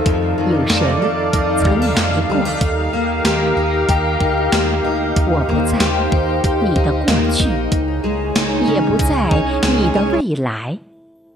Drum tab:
HH |x-x-x-x-|x-x-x-x-|x-x-x-x-|x-x-x-x-|
SD |--o---o-|--o---o-|--o---o-|--o---o-|
BD |o---oo--|o---oo--|o--ooo-o|o---oo--|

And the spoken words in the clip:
有谁曾来过？我不在你的过去，也不在你的未来，